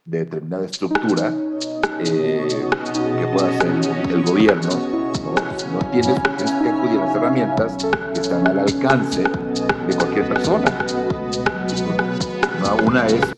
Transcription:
0.50 ambient pad B2, synth texture C#4 C#5
0.62 ambient pad B3
0.68 ambient pad D#5
0.73 shaker
0.90 synth keys D#4
0.95 ambient pad F#4, cross-stick
1.09 shaker
1.17 shaker
1.61 shaker
1.83 cross-stick, shaker
2.05 shaker
2.50 shaker
2.72 cross-stick
2.86 shaker
2.94 synth keys D#4, shaker
3.00 synth keys F#4
3.04 synth keys G#4
3.32 synth keys C#4
3.38 shaker
3.60 cross-stick, shaker
3.83 shaker
4.04 ambient pad C#3, kick
4.14 ambient pad C#4
4.21 ambient pad G#5
4.27 shaker
4.40 kick
4.49 cross-stick
4.62 shaker
4.71 shaker
4.92 synth keys E4
5.07 ambient pad E5
5.14 kick, shaker
5.37 cross-stick, shaker
5.50 kick
5.59 shaker
5.81 kick
6.03 shaker
6.17 kick
6.25 cross-stick
6.39 shaker
6.47 shaker
6.59 synth keys D#4
7.57 808-style bass B1, ambient pad B2, synth texture B3 B4, kick
7.72 ambient pad B3
7.80 synth keys A4, shaker
7.93 kick, cross-stick
8.09 ambient pad F#4
8.15 shaker
8.23 shaker
8.41 synth keys C#4, ambient pad D#5
8.46 cross-stick
8.68 kick, shaker
8.90 cross-stick, shaker
9.12 808-style bass B1, shaker
9.25 cross-stick
9.34 808-style bass B1, synth keys B3, kick
9.56 shaker
9.69 kick, cross-stick
9.92 shaker
10.00 cross-stick, shaker
10.22 808-style bass B1
10.36 cross-stick
10.43 808-style bass D#2, synth keys A3, kick, shaker
10.66 808-style bass B1, cross-stick, shaker
10.80 kick, cross-stick
10.88 shaker
11.10 808-style bass C#2, ambient pad C#3, kick
11.27 ambient pad C#4 G#4
11.33 shaker
11.46 ambient pad C#5, kick, cross-stick
11.52 synth keys F#3
11.69 shaker
11.77 shaker
11.99 cross-stick
12.21 kick, shaker
12.43 cross-stick, shaker
12.65 808-style bass C#2, shaker
12.79 cross-stick
12.87 808-style bass C#2, kick
13.09 shaker
13.22 kick, cross-stick

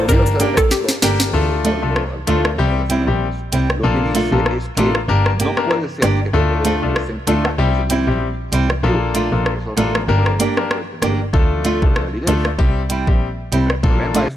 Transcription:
0.08 double bass G1, grand piano A#3 D4 G4 A#4, synth pluck A#4, kick, shaker
0.26 shaker
0.39 nylon-string guitar A#3 D4 G4, closed hi-hat, shaker
0.57 synth pluck A4, kick, cross-stick, shaker
0.71 synth pluck G4, snare, shaker
0.88 snare, shaker
1.02 double bass G1, grand piano A#3 D4 G4 A#4, nylon-string guitar A#3 D4 G4, snare, closed hi-hat, shaker
1.20 snare, shaker
1.33 double bass D2, grand piano A3 D4 F4 A4
1.64 nylon-string guitar A3 D4 F4, closed hi-hat
1.82 double bass C2, grand piano A3 D4 F4 A4
1.96 cross-stick
2.27 double bass D2, grand piano A3 D4 F4 A4, nylon-string guitar A3 D4 F4, closed hi-hat
2.45 cross-stick
2.58 double bass C2, grand piano G3 C4 E4 G4
2.89 nylon-string guitar G3 C4 E4, closed hi-hat
3.07 double bass A#1, grand piano G3 C4 E4 G4
3.52 double bass C2, nylon-string guitar G3 C4 E4, closed hi-hat
3.69 muted nylon-string guitar stroke, cross-stick
3.83 double bass A#1, grand piano A#3 D4 F4 A4
4.14 nylon-string guitar A3 D4 F4, closed hi-hat
4.32 double bass A#1, grand piano A#3 D4 F4 A4
4.46 cross-stick
4.77 double bass A1, nylon-string guitar A3 D4 F4, grand piano A#3 D4 F4 A4, closed hi-hat
4.95 cross-stick
5.08 double bass G1, grand piano A#3 D4 G4 A#4
5.26 cross-stick
5.39 nylon-string guitar A#3 D4 G4, closed hi-hat
5.57 grand piano A#3 D4 G4 A#4, cross-stick
5.71 cross-stick
6.02 double bass G1, nylon-string guitar A#3 D4 G4, cross-stick, closed hi-hat
6.33 double bass D2, grand piano A3 D4 F4 A4
6.64 nylon-string guitar A3 D4 F4, closed hi-hat
6.82 double bass C2, grand piano A3 D4 F4 A4
6.96 cross-stick
7.27 double bass D2, nylon-string guitar A3 D4 F4, grand piano A3 D4 F4 A4, closed hi-hat
7.45 cross-stick
7.58 double bass C2, grand piano G3 C4 E4 G4
7.89 nylon-string guitar G3 C4 E4, closed hi-hat
8.07 double bass A#1, grand piano G3 C4 E4 G4
8.52 double bass C2, nylon-string guitar G3 C4 E4, closed hi-hat
8.69 muted nylon-string guitar stroke, cross-stick
8.83 double bass A#1, grand piano A#3 D4 F4 A4
9.14 nylon-string guitar A3 D4 F4, closed hi-hat
9.32 double bass A#1, grand piano A#3 D4 F4 A4
9.46 cross-stick
9.77 double bass A1, nylon-string guitar A3 D4 F4, grand piano A#3 D4 F4 A4, closed hi-hat
9.95 cross-stick
10.08 double bass G1, grand piano A#3 D4 G4 A#4
10.26 cross-stick
10.39 nylon-string guitar A#3 D4 G4, closed hi-hat
10.57 grand piano A#3 D4 G4 A#4, cross-stick
10.71 cross-stick
11.02 double bass G1, nylon-string guitar A#3 D4 G4, cross-stick, closed hi-hat
11.33 double bass D2, grand piano A3 D4 F4 A4, kick
11.64 nylon-string guitar A3 D4 F4, closed hi-hat
11.82 double bass C2, grand piano A3 D4 F4 A4, kick
11.96 cross-stick
12.27 double bass D2, nylon-string guitar A3 D4 F4, grand piano A3 D4 F4 A4, closed hi-hat
12.45 cross-stick
12.58 double bass C2, grand piano G3 C4 E4 G4, kick
12.89 nylon-string guitar G3 C4 E4, closed hi-hat
13.07 double bass A#1, grand piano G3 C4 E4 G4, kick
13.52 double bass C2, nylon-string guitar G3 C4 E4, closed hi-hat
13.69 muted nylon-string guitar stroke, cross-stick
13.83 double bass A#1, grand piano A#3 D4 F4 A4, kick
14.14 nylon-string guitar A3 D4 F4, closed hi-hat

